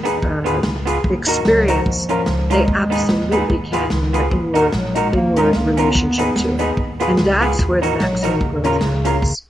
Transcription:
Already playing: upright bass D#2, bass clarinet D#3
0.03 clean electric guitar B3 D#4 G#4, upright piano D#4 G#4 B4, closed hi-hat
0.22 upright bass D#2, kick
0.44 clean electric guitar B3 F4 G#4, upright piano F4 G#4 B4, closed hi-hat
0.63 upright bass C#2, snare
0.85 clean electric guitar B3 F4 G#4, upright piano F4 G#4 B4, closed hi-hat
1.04 upright bass D#2, kick
1.27 clean electric guitar D#4 F#4 A#4, upright piano D#4 F#4 A#4, closed hi-hat
1.45 upright bass C#2, bass clarinet F#3, upright piano F#4 A#4, snare
1.68 bass clarinet F3, clean electric guitar D#4 F#4 A#4, upright piano D#4 F#4 A#4, closed hi-hat
1.86 upright bass D#2, kick
2.09 bass clarinet F3, clean electric guitar C#4 F4 A#4, upright piano C#4 F4 A#4, closed hi-hat
2.26 upright bass C#2, snare
2.50 bass clarinet G#3, clean electric guitar C#4 F4 A#4, upright piano C#4 F4 A#4, closed hi-hat
2.68 upright bass D#2, kick
2.90 clean electric guitar B3 D#4 G#4, upright piano D#4 G#4 B4, closed hi-hat
3.08 upright bass D#2, upright piano G#4 B4, snare
3.31 clean electric guitar B3 D#4 G#4, upright piano D#4 G#4 B4, closed hi-hat
3.50 upright bass D#2, kick
3.72 clean electric guitar B3 F4 G#4, upright piano F4 G#4 B4, closed hi-hat
3.90 upright bass C#2, snare
4.13 clean electric guitar B3 F4 G#4, upright piano F4 G#4 B4, closed hi-hat
4.31 upright bass D#2, kick
4.54 clean electric guitar D#4 F#4 A#4, upright piano D#4 F#4 A#4, closed hi-hat
4.72 upright bass A#1, bass clarinet F#3, upright piano F#4 A#4, snare
4.95 bass clarinet G#3, upright piano D#4 F#4 A#4, clean electric guitar D#4 F#4 A#4, closed hi-hat
5.13 upright bass D#2, bass clarinet A#3, kick
5.36 bass clarinet G#3, upright piano C#4 F4 A#4, clean electric guitar C#4 F4 A#4, closed hi-hat
5.53 upright bass C#2, bass clarinet A#3, snare
5.77 bass clarinet B3, upright piano C#4 F4 A#4, clean electric guitar C#4 F4 A#4, closed hi-hat
5.95 upright bass D#2, kick
6.18 clean electric guitar B3 D#4 G#4, upright piano D#4 G#4 B4, closed hi-hat
6.36 upright bass D#2, upright piano G#4 B4, snare
6.59 clean electric guitar B3 D#4 G#4, upright piano D#4 G#4 B4, closed hi-hat
6.77 upright bass D#2, kick
7.00 clean electric guitar B3 F4 G#4, upright piano F4 G#4 B4, closed hi-hat
7.17 upright bass C#2, snare
7.41 clean electric guitar B3 F4 G#4, upright piano F4 G#4 B4, open hi-hat
7.59 upright bass D#2, kick, hi-hat pedal
7.81 upright piano D#4 F#4 A#4, clean electric guitar D#4 F#4 A#4, closed hi-hat
7.99 upright bass A#1, bass clarinet F#3, upright piano F#4 A#4, snare
8.23 upright piano D#4 F#4 A#4, clean electric guitar D#4 F#4 A#4, closed hi-hat
8.27 bass clarinet F3
8.37 bass clarinet D#3
8.41 upright bass D#2, bass clarinet C#3, kick
8.64 upright piano C#4 F4 A#4, clean electric guitar C#4 F4 A#4, closed hi-hat
8.81 upright bass C#2, snare
9.05 upright piano C#4 F4 A#4, clean electric guitar C#4 F4 A#4, closed hi-hat
9.22 upright bass D#2, kick

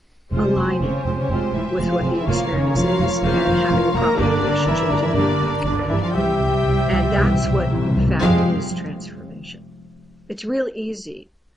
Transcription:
0.32 double bass section F1, timpani F2, cello section C3, trombone section C3 G#3, viola section G#3 F4, french horn section C4, trumpet C4, violin section G4 C5, cor anglais C5, clarinet C5, flute section G#5
0.57 double bass section F1, viola section G#3 F4
0.81 double bass section F1, cello section C#3, viola section G#3 C4, trumpet C#4, french horn section C#4, violin section C#5
1.05 double bass section F1, cello section C3, viola section G#3 F4, trumpet C4, french horn section C4, violin section C5
1.18 cello section C#3, trumpet C#4, french horn section C#4, violin section C#5
1.29 double bass section F1, cello section C3, trombone section C3 G#3, viola section G#3 F4, trumpet C4, french horn section C4, cor anglais C5, violin section C5, flute section G#5
1.54 double bass section F1, cello section E3, viola section G#3 F4, trumpet E4, french horn section E4, violin section E5
1.78 double bass section F1, cello section F3, viola section G#3 C4, trumpet F4, french horn section F4, clarinet G#4, cor anglais C5, violin section F5, flute section G#5
2.03 double bass section F1, cello section C3, viola section G#3 F4, french horn section C4, trumpet C4, violin section C5
2.16 cello section E3, trumpet E4, french horn section E4, violin section E5
2.26 double bass section F1, trombone section C#3 A#3, cello section F3, viola section A#3 F4, french horn section F4, trumpet F4, violin section A#4 C#5 F5, cor anglais C#5, clarinet C#5, flute section A#5
2.50 double bass section F1, cello section C#3, viola section A#3 F4, french horn section C#4, trumpet C#4, violin section C#5
2.74 double bass section F1, cello section F3, viola section A#3 C#4, french horn section F4, trumpet F4, cor anglais C#5, violin section F5, flute section A#5
3.00 double bass section F1, viola section A#3 F4
3.22 double bass section F1, trombone section C#3 A#3, cello section F3, viola section A#3 F4, french horn section F4, trumpet F4, clarinet C5, cor anglais C#5, violin section F5, flute section A#5
3.47 double bass section F1, viola section A#3 F4
3.70 double bass section F1, viola section A#3 C#4, clarinet A#4
3.92 double bass section F1, cello section A#3, viola section A#3 F4, french horn section A#4, trumpet A#4, violin section A#5
4.18 double bass section G1, trombone section D3 A#3, cello section D3, viola section A#3 G4, french horn section D4, trumpet D4, violin section D5, cor anglais D5, flute section A#5
4.43 double bass section G1, viola section A#3 G4
4.66 double bass section G1, cello section E3, viola section A#3 D4, french horn section E4, trumpet E4, violin section E5
4.88 double bass section G1, cello section D3, viola section A#3, french horn section D4, trumpet D4, violin section D5
4.92 viola section G4
5.01 cello section E3, french horn section E4, trumpet E4, violin section E5
5.12 double bass section G1, trombone section D3 A#3, cello section D3, french horn section D4, trumpet D4, cor anglais D5, flute section A#5
5.16 viola section A#3 G4, violin section D5
5.39 double bass section G1, viola section A#3 G4
5.62 double bass section G1, cello section D3, viola section A#3 D4, french horn section D4, trumpet D4, cor anglais D5, violin section D5, clarinet D5, flute section A#5
5.87 double bass section G1, cello section E3, french horn section E4, trumpet E4, violin section E5, flute section G#5
5.92 viola section A#3 G4
6.02 cello section F3, french horn section F4, trumpet F4, violin section F5
6.14 double bass section C2, timpani C3, trombone section E3 C4, cello section G3, french horn section G4, trumpet G4, violin section C5 E5 G5, cor anglais E5, clarinet E5, flute section G5
6.18 viola section G3 G4
6.31 timpani C3
6.39 double bass section C2, timpani C3, viola section G3 G4
6.46 timpani C3
6.54 timpani C3
6.63 double bass section C2, timpani C3
6.67 timpani C3, viola section G3 E4
6.78 timpani C3
6.86 timpani C3
6.91 double bass section C2, timpani C3, viola section G3 G4
7.01 timpani C3
7.10 timpani C3
7.16 double bass section C2, timpani C3, trombone section E3 C4, viola section G3 G4
7.26 timpani C3
7.34 timpani C3
7.43 double bass section C2, timpani C3, viola section G3 G4
7.51 timpani C3
7.58 timpani C3
7.67 double bass section C2, timpani C3
7.71 timpani C3, viola section G3 E4
7.82 timpani C3
7.91 timpani C3
7.96 double bass section C2, timpani C3, viola section G3 G4
8.07 timpani C3
8.20 timpani F2, double bass section F2, cello section F3, trombone section G3 C4, trumpet G#3, french horn section F4, clarinet G#4, cor anglais C5, violin section C5 F5, flute section G5
8.24 viola section G#3 G4

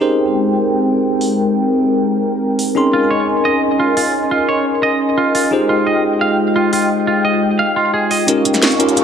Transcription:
Already playing: analog synth pad G5
0.00 analog synth pad G#3 C4 A#4, tine electric piano D#4 G4 G#4 A#4 C5
1.21 open hi-hat
2.59 open hi-hat
2.75 tine electric piano C#4 D#4 G#4 A#4 C6, analog synth pad C#4 D#5 G#5 C6
2.93 clean electric guitar F4
3.11 clean electric guitar C#5
3.45 clean electric guitar D#5
3.80 clean electric guitar F4
3.97 clean electric guitar F4, open hi-hat
4.31 clean electric guitar F4
4.49 clean electric guitar C#5
4.83 clean electric guitar D#5
5.18 clean electric guitar F4
5.35 clean electric guitar F4, open hi-hat
5.51 analog synth pad G#3 F4 G5, tine electric piano D#4 F4 G4 G#4 C5
5.69 clean electric guitar F4
5.87 clean electric guitar D#5
6.21 clean electric guitar F5
6.56 clean electric guitar F4
6.73 clean electric guitar F4, open hi-hat
7.07 clean electric guitar F4
7.25 clean electric guitar D#5
7.59 clean electric guitar F5
7.76 clean electric guitar F4
7.94 clean electric guitar G#4
8.11 clean electric guitar D#5, open hi-hat
8.27 808-style bass D#1, tine electric piano C#4 D#4 F4 G4 A#4, analog synth pad G4 F5 C#6, closed hi-hat, riser, cabasa
8.45 clean electric guitar F4, closed hi-hat, cabasa
8.54 snare, cabasa
8.62 clean electric guitar D#5, snare, closed hi-hat
8.71 cabasa
8.79 tine electric piano C#4 D#4 F4 G4 A#4, closed hi-hat
8.89 closed hi-hat
8.97 808-style bass A#1, clean electric guitar F5, closed hi-hat, cabasa

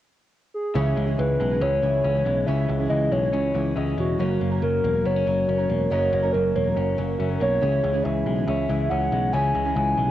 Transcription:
0.54 soft synth lead G#4
0.74 picked electric bass C#2, twelve-string acoustic guitar C#3 E3 C#4 E4 G#4, clean electric guitar C#3 C#4, upright piano E4 G#4 C#5
0.97 picked electric bass C#2, clean electric guitar G#3
1.06 twelve-string acoustic guitar C#3 E3 C#4 E4 G#4
1.18 picked electric bass C#2, clean electric guitar E3, upright piano E4 G#4 C#5, soft synth lead B4
1.40 picked electric bass B1, clean electric guitar G#3
1.49 twelve-string acoustic guitar C#4 E4 G#4
1.60 picked electric bass C#2, clean electric guitar C#4, upright piano E4 G#4 B4, soft synth lead C#5
1.82 picked electric bass C#2, twelve-string acoustic guitar E3 C#4 E4 G#4, clean electric guitar E3
2.03 picked electric bass C#2, clean electric guitar C#4, upright piano E4 G#4 C#5
2.14 twelve-string acoustic guitar C#4 E4 G#4
2.25 picked electric bass B1, clean electric guitar G#3
2.46 picked electric bass C#2, twelve-string acoustic guitar C#3 E3 C#4 E4 G#4, clean electric guitar C#3 C#4, upright piano E4 G#4 C#5, soft synth lead E5
2.68 picked electric bass C#2, clean electric guitar G#3
2.79 twelve-string acoustic guitar C#3 E3 C#4 E4 G#4
2.89 picked electric bass C#2, clean electric guitar E3, upright piano E4 G#4 C#5, soft synth lead D#5
3.12 picked electric bass B1, clean electric guitar G#3, soft synth lead C#5
3.21 twelve-string acoustic guitar C#4 E4 G#4
3.32 picked electric bass C#2, clean electric guitar C#4, upright piano E4 G#4 C#5
3.53 picked electric bass C#2, twelve-string acoustic guitar E3 C#4 E4 G#4, clean electric guitar E3
3.75 picked electric bass C#2, clean electric guitar C#4, upright piano E4 G#4 D#5
3.86 twelve-string acoustic guitar C#4 E4 G#4
3.98 picked electric bass E1, clean electric guitar G#3, soft synth lead F#4
4.18 picked electric bass F#1, twelve-string acoustic guitar F#2 C#3 F#3 A#3 C#4 A#4, clean electric guitar F#2 C#4, upright piano F#4 A#4 C#5
4.41 picked electric bass F#1, clean electric guitar A#3
4.51 twelve-string acoustic guitar F#2 C#3 F#3 A#3 C#4 A#4
4.61 picked electric bass F#1, clean electric guitar F#3, upright piano F#4 A#4 C#5, soft synth lead A#4
4.84 picked electric bass E1, clean electric guitar A#3
4.94 twelve-string acoustic guitar F#3 A#3 C#4 A#4
5.04 picked electric bass F#1, clean electric guitar B3, upright piano F#4 A#4 C#5, soft synth lead C#5
5.16 clean electric guitar C#4
5.25 picked electric bass F#1, twelve-string acoustic guitar F#3 A#3 C#4 A#4, clean electric guitar F#3
5.47 picked electric bass F#1, clean electric guitar C#4, upright piano F#4 A#4 C#5
5.58 twelve-string acoustic guitar F#3 A#3 C#4 A#4
5.69 picked electric bass E1, clean electric guitar A#3
5.90 picked electric bass F#1, twelve-string acoustic guitar F#2 C#3 F#3 A#3 C#4 A#4, clean electric guitar F#2 C#4, upright piano F#4 A#4 D#5, soft synth lead C#5
6.13 picked electric bass F#1, clean electric guitar A#3
6.22 twelve-string acoustic guitar F#2 C#3 F#3 A#3 C#4 A#4
6.32 picked electric bass F#1, clean electric guitar F#3, upright piano F#4 A#4 C#5, soft synth lead A#4
6.56 picked electric bass E1, clean electric guitar A#3, soft synth lead C#5
6.65 twelve-string acoustic guitar F#3 A#3 C#4 A#4
6.75 picked electric bass F#1, clean electric guitar C#4, upright piano F#4 A#4 C#5
6.96 picked electric bass F#1, twelve-string acoustic guitar F#3 A#3 C#4 A#4, clean electric guitar F#3
7.18 picked electric bass F#1, clean electric guitar C#4, upright piano F#4 A#4 E5
7.29 twelve-string acoustic guitar F#3 A#3 C#4 A#4
7.40 picked electric bass B1, clean electric guitar A#3, soft synth lead C#5
7.61 picked electric bass C#2, twelve-string acoustic guitar C#3 E3 C#4 E4 G#4, clean electric guitar C#3 C#4, upright piano E4 G#4 C#5
7.84 picked electric bass C#2, clean electric guitar G#3
7.93 twelve-string acoustic guitar C#3 E3 C#4 E4 G#4
8.04 picked electric bass C#2, clean electric guitar E3, upright piano E4 G#4 C#5, soft synth lead E5
8.26 picked electric bass B1, clean electric guitar G#3
8.35 twelve-string acoustic guitar C#4 E4 G#4
8.46 picked electric bass C#2, clean electric guitar C#4, upright piano E4 G#4 C#5, soft synth lead E5
8.68 picked electric bass C#2, twelve-string acoustic guitar E3 C#4 E4 G#4, clean electric guitar E3
8.89 picked electric bass C#2, clean electric guitar C#4, upright piano E4 G#4 C#5, soft synth lead F#5
9.00 twelve-string acoustic guitar C#4 E4 G#4
9.12 picked electric bass B1, clean electric guitar G#3
9.31 picked electric bass C#2, twelve-string acoustic guitar C#3 E3 C#4 E4 G#4, clean electric guitar C#3 C#4, upright piano E4 G#4 C#5, soft synth lead G#5
9.55 picked electric bass C#2, clean electric guitar G#3
9.65 twelve-string acoustic guitar C#3 E3 C#4 E4 G#4
9.75 picked electric bass C#2, clean electric guitar E3, upright piano E4 G#4 C#5, soft synth lead G#5
9.97 picked electric bass B1, clean electric guitar G#3
10.07 twelve-string acoustic guitar G#4

